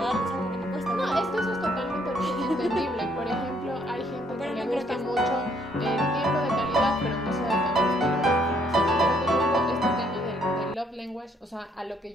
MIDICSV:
0, 0, Header, 1, 2, 480
1, 0, Start_track
1, 0, Key_signature, 2, "minor"
1, 0, Tempo, 508044
1, 132, Time_signature, 3, 2, 24, 8
1, 1573, Tempo, 533333
1, 2533, Tempo, 615385
1, 4453, Tempo, 532860
1, 5413, Tempo, 506757
1, 8293, Tempo, 573066
1, 9500, End_track
2, 0, Start_track
2, 0, Title_t, "Upright piano"
2, 0, Program_c, 0, 0
2, 0, Control_c, 0, 64, 127
2, 0, Note_on_c, 0, 40, 65
2, 0, Note_on_c, 0, 55, 47
2, 0, Note_on_c, 0, 61, 43
2, 0, Note_on_c, 0, 67, 53
2, 0, Note_on_c, 0, 71, 54
2, 0, Note_on_c, 0, 79, 93
2, 0, Note_on_c, 0, 83, 86
2, 0, Note_on_c, 0, 85, 87
2, 0, Note_on_c, 0, 86, 84
2, 9, Note_off_c, 0, 71, 0
2, 9, Note_on_c, 0, 71, 56
2, 102, Note_off_c, 0, 85, 0
2, 102, Note_on_c, 0, 85, 100
2, 115, Note_off_c, 0, 86, 0
2, 126, Note_on_c, 0, 42, 64
2, 130, Note_off_c, 0, 71, 0
2, 146, Control_c, 0, 64, 0
2, 150, Note_off_c, 0, 83, 0
2, 151, Note_off_c, 0, 55, 0
2, 154, Note_off_c, 0, 67, 0
2, 155, Note_off_c, 0, 61, 0
2, 156, Note_off_c, 0, 40, 0
2, 156, Note_off_c, 0, 79, 0
2, 240, Note_on_c, 0, 70, 53
2, 279, Control_c, 0, 64, 127
2, 354, Note_on_c, 0, 54, 46
2, 437, Note_off_c, 0, 70, 0
2, 472, Note_on_c, 0, 70, 51
2, 554, Note_off_c, 0, 54, 0
2, 590, Note_on_c, 0, 54, 54
2, 673, Note_off_c, 0, 70, 0
2, 712, Note_on_c, 0, 70, 44
2, 792, Note_off_c, 0, 54, 0
2, 814, Note_on_c, 0, 86, 90
2, 836, Note_off_c, 0, 85, 0
2, 837, Note_on_c, 0, 61, 53
2, 914, Note_off_c, 0, 70, 0
2, 956, Note_on_c, 0, 66, 49
2, 1036, Note_off_c, 0, 61, 0
2, 1054, Note_on_c, 0, 88, 92
2, 1072, Note_off_c, 0, 86, 0
2, 1080, Note_on_c, 0, 70, 51
2, 1155, Note_off_c, 0, 66, 0
2, 1201, Note_on_c, 0, 61, 44
2, 1277, Note_off_c, 0, 70, 0
2, 1300, Note_on_c, 0, 90, 90
2, 1312, Note_off_c, 0, 88, 0
2, 1325, Note_on_c, 0, 54, 44
2, 1398, Note_off_c, 0, 61, 0
2, 1445, Note_on_c, 0, 70, 51
2, 1522, Note_off_c, 0, 54, 0
2, 1533, Note_off_c, 0, 42, 0
2, 1547, Note_on_c, 0, 88, 97
2, 1558, Note_off_c, 0, 90, 0
2, 1570, Note_off_c, 0, 70, 0
2, 1571, Note_on_c, 0, 35, 67
2, 1590, Control_c, 0, 64, 0
2, 1676, Note_on_c, 0, 71, 53
2, 1718, Control_c, 0, 64, 127
2, 1785, Note_on_c, 0, 86, 68
2, 1795, Note_off_c, 0, 88, 0
2, 1811, Note_on_c, 0, 54, 44
2, 1871, Note_off_c, 0, 71, 0
2, 1922, Note_on_c, 0, 71, 48
2, 1998, Note_off_c, 0, 54, 0
2, 2012, Note_on_c, 0, 85, 87
2, 2032, Note_off_c, 0, 86, 0
2, 2038, Note_on_c, 0, 54, 46
2, 2113, Note_off_c, 0, 71, 0
2, 2148, Note_on_c, 0, 71, 42
2, 2232, Note_off_c, 0, 54, 0
2, 2247, Note_on_c, 0, 83, 79
2, 2266, Note_on_c, 0, 59, 48
2, 2268, Note_off_c, 0, 85, 0
2, 2350, Note_off_c, 0, 71, 0
2, 2399, Note_on_c, 0, 66, 46
2, 2474, Note_off_c, 0, 59, 0
2, 2503, Note_off_c, 0, 35, 0
2, 2509, Note_on_c, 0, 81, 77
2, 2515, Note_off_c, 0, 83, 0
2, 2524, Note_on_c, 0, 40, 55
2, 2530, Note_off_c, 0, 66, 0
2, 2551, Control_c, 0, 64, 0
2, 2638, Note_on_c, 0, 71, 44
2, 2678, Control_c, 0, 64, 127
2, 2732, Note_on_c, 0, 79, 70
2, 2748, Note_off_c, 0, 81, 0
2, 2750, Note_on_c, 0, 52, 43
2, 2825, Note_off_c, 0, 71, 0
2, 2866, Note_on_c, 0, 71, 49
2, 2944, Note_off_c, 0, 52, 0
2, 2976, Note_on_c, 0, 78, 78
2, 2980, Note_off_c, 0, 40, 0
2, 2985, Note_off_c, 0, 79, 0
2, 2992, Note_on_c, 0, 42, 59
2, 2993, Note_off_c, 0, 71, 0
2, 3018, Control_c, 0, 64, 0
2, 3122, Note_on_c, 0, 66, 47
2, 3190, Control_c, 0, 64, 127
2, 3244, Note_on_c, 0, 49, 40
2, 3327, Note_off_c, 0, 66, 0
2, 3380, Note_on_c, 0, 66, 43
2, 3451, Note_off_c, 0, 49, 0
2, 3505, Note_on_c, 0, 49, 48
2, 3580, Note_off_c, 0, 66, 0
2, 3632, Note_on_c, 0, 66, 42
2, 3703, Note_off_c, 0, 49, 0
2, 3748, Note_on_c, 0, 58, 49
2, 3825, Note_off_c, 0, 66, 0
2, 3875, Note_on_c, 0, 61, 44
2, 3941, Note_off_c, 0, 58, 0
2, 3985, Note_on_c, 0, 66, 46
2, 4063, Note_off_c, 0, 61, 0
2, 4105, Note_on_c, 0, 58, 43
2, 4178, Note_off_c, 0, 66, 0
2, 4218, Note_off_c, 0, 78, 0
2, 4225, Note_on_c, 0, 49, 45
2, 4297, Note_off_c, 0, 58, 0
2, 4341, Note_on_c, 0, 66, 50
2, 4409, Note_off_c, 0, 49, 0
2, 4419, Note_off_c, 0, 42, 0
2, 4433, Note_on_c, 0, 78, 105
2, 4441, Note_on_c, 0, 71, 72
2, 4451, Note_off_c, 0, 66, 0
2, 4451, Note_on_c, 0, 35, 72
2, 4472, Control_c, 0, 64, 0
2, 4603, Control_c, 0, 64, 127
2, 4694, Note_on_c, 0, 42, 47
2, 4947, Note_on_c, 0, 50, 53
2, 4956, Note_on_c, 0, 66, 57
2, 4957, Note_on_c, 0, 59, 56
2, 5017, Note_off_c, 0, 71, 0
2, 5049, Note_off_c, 0, 78, 0
2, 5049, Note_on_c, 0, 79, 81
2, 5058, Note_on_c, 0, 71, 62
2, 5083, Note_off_c, 0, 42, 0
2, 5159, Note_off_c, 0, 50, 0
2, 5162, Note_on_c, 0, 81, 94
2, 5164, Note_off_c, 0, 66, 0
2, 5165, Note_off_c, 0, 59, 0
2, 5169, Note_off_c, 0, 71, 0
2, 5172, Note_on_c, 0, 73, 70
2, 5173, Note_off_c, 0, 79, 0
2, 5183, Note_on_c, 0, 50, 52
2, 5393, Note_off_c, 0, 73, 0
2, 5396, Note_on_c, 0, 83, 92
2, 5397, Note_off_c, 0, 50, 0
2, 5400, Note_on_c, 0, 74, 65
2, 5405, Note_off_c, 0, 81, 0
2, 5411, Note_on_c, 0, 50, 58
2, 5418, Note_on_c, 0, 59, 49
2, 5424, Note_on_c, 0, 66, 62
2, 5631, Note_off_c, 0, 50, 0
2, 5632, Note_off_c, 0, 74, 0
2, 5635, Note_off_c, 0, 59, 0
2, 5635, Note_on_c, 0, 85, 94
2, 5638, Note_off_c, 0, 66, 0
2, 5648, Note_off_c, 0, 83, 0
2, 5650, Note_on_c, 0, 76, 76
2, 5656, Note_on_c, 0, 42, 52
2, 5859, Note_off_c, 0, 35, 0
2, 5872, Note_on_c, 0, 83, 113
2, 5877, Note_off_c, 0, 76, 0
2, 5886, Note_on_c, 0, 74, 95
2, 5887, Note_off_c, 0, 85, 0
2, 5897, Note_on_c, 0, 38, 83
2, 5898, Note_off_c, 0, 42, 0
2, 5912, Control_c, 0, 64, 0
2, 6063, Control_c, 0, 64, 127
2, 6128, Note_on_c, 0, 50, 58
2, 6363, Note_on_c, 0, 54, 54
2, 6364, Note_on_c, 0, 66, 61
2, 6365, Note_on_c, 0, 59, 55
2, 6521, Note_off_c, 0, 50, 0
2, 6579, Note_off_c, 0, 74, 0
2, 6590, Note_off_c, 0, 54, 0
2, 6590, Note_off_c, 0, 66, 0
2, 6590, Note_on_c, 0, 81, 103
2, 6591, Note_off_c, 0, 59, 0
2, 6608, Note_on_c, 0, 73, 78
2, 6610, Note_off_c, 0, 83, 0
2, 6612, Note_on_c, 0, 54, 60
2, 6831, Note_on_c, 0, 83, 124
2, 6838, Note_off_c, 0, 73, 0
2, 6838, Note_on_c, 0, 74, 85
2, 6843, Note_off_c, 0, 54, 0
2, 6847, Note_off_c, 0, 81, 0
2, 6857, Note_on_c, 0, 54, 63
2, 6857, Note_on_c, 0, 59, 64
2, 6859, Note_on_c, 0, 66, 68
2, 7069, Note_off_c, 0, 74, 0
2, 7070, Note_on_c, 0, 78, 94
2, 7071, Note_off_c, 0, 59, 0
2, 7072, Note_off_c, 0, 54, 0
2, 7072, Note_off_c, 0, 66, 0
2, 7080, Note_on_c, 0, 69, 69
2, 7082, Note_off_c, 0, 83, 0
2, 7088, Note_on_c, 0, 50, 60
2, 7286, Note_on_c, 0, 79, 124
2, 7292, Note_off_c, 0, 38, 0
2, 7299, Note_on_c, 0, 28, 75
2, 7300, Note_on_c, 0, 71, 93
2, 7305, Note_off_c, 0, 69, 0
2, 7308, Note_on_c, 0, 40, 83
2, 7316, Note_off_c, 0, 78, 0
2, 7326, Note_off_c, 0, 50, 0
2, 7344, Control_c, 0, 64, 0
2, 7496, Control_c, 0, 64, 127
2, 7549, Note_on_c, 0, 47, 58
2, 7746, Note_off_c, 0, 71, 0
2, 7761, Note_on_c, 0, 83, 127
2, 7772, Note_on_c, 0, 74, 95
2, 7773, Note_off_c, 0, 79, 0
2, 7786, Note_on_c, 0, 59, 60
2, 7788, Note_on_c, 0, 52, 65
2, 7791, Note_on_c, 0, 67, 62
2, 7893, Note_on_c, 0, 81, 96
2, 7894, Note_off_c, 0, 74, 0
2, 7897, Note_off_c, 0, 83, 0
2, 7899, Note_on_c, 0, 73, 73
2, 7932, Note_off_c, 0, 47, 0
2, 8003, Note_on_c, 0, 83, 120
2, 8008, Note_off_c, 0, 59, 0
2, 8009, Note_off_c, 0, 52, 0
2, 8010, Note_off_c, 0, 67, 0
2, 8016, Note_on_c, 0, 74, 86
2, 8020, Note_off_c, 0, 73, 0
2, 8025, Note_on_c, 0, 52, 58
2, 8027, Note_off_c, 0, 81, 0
2, 8264, Note_off_c, 0, 74, 0
2, 8268, Note_on_c, 0, 85, 115
2, 8273, Note_off_c, 0, 52, 0
2, 8276, Note_off_c, 0, 83, 0
2, 8276, Note_on_c, 0, 76, 95
2, 8288, Note_on_c, 0, 52, 56
2, 8293, Note_on_c, 0, 67, 64
2, 8295, Note_on_c, 0, 59, 60
2, 8378, Note_on_c, 0, 81, 88
2, 8388, Note_on_c, 0, 73, 70
2, 8393, Note_off_c, 0, 76, 0
2, 8398, Note_off_c, 0, 85, 0
2, 8498, Note_on_c, 0, 83, 93
2, 8499, Note_off_c, 0, 52, 0
2, 8499, Note_on_c, 0, 74, 70
2, 8501, Note_off_c, 0, 67, 0
2, 8502, Note_off_c, 0, 59, 0
2, 8505, Note_off_c, 0, 73, 0
2, 8509, Note_off_c, 0, 81, 0
2, 8518, Note_on_c, 0, 47, 53
2, 8712, Note_off_c, 0, 28, 0
2, 8713, Note_off_c, 0, 83, 0
2, 8716, Note_off_c, 0, 40, 0
2, 8726, Note_on_c, 0, 83, 105
2, 8730, Note_off_c, 0, 74, 0
2, 8737, Note_on_c, 0, 30, 68
2, 8737, Note_on_c, 0, 78, 83
2, 8745, Note_on_c, 0, 42, 72
2, 8757, Note_off_c, 0, 47, 0
2, 8779, Control_c, 0, 64, 0
2, 8928, Control_c, 0, 64, 127
2, 9004, Note_on_c, 0, 49, 47
2, 9206, Note_off_c, 0, 78, 0
2, 9225, Note_on_c, 0, 82, 74
2, 9233, Note_off_c, 0, 49, 0
2, 9234, Note_off_c, 0, 83, 0
2, 9238, Note_on_c, 0, 73, 55
2, 9246, Note_on_c, 0, 49, 48
2, 9248, Note_on_c, 0, 54, 47
2, 9255, Note_on_c, 0, 66, 53
2, 9466, Note_off_c, 0, 49, 0
2, 9467, Note_off_c, 0, 54, 0
2, 9471, Note_off_c, 0, 66, 0
2, 9500, Note_off_c, 0, 30, 0
2, 9500, Note_off_c, 0, 42, 0
2, 9500, Note_off_c, 0, 73, 0
2, 9500, Note_off_c, 0, 82, 0
2, 9500, End_track
0, 0, End_of_file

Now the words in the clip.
darlo, o sea, como que me cuesta. No, es que eso es totalmente entendible. Por ejemplo, hay gente que Pero le no creo gusta que es- mucho el tiempo de calidad, pero no sea de tantas palabras de afirmación. Y creo que justo este tema del, del love language, o sea, a lo que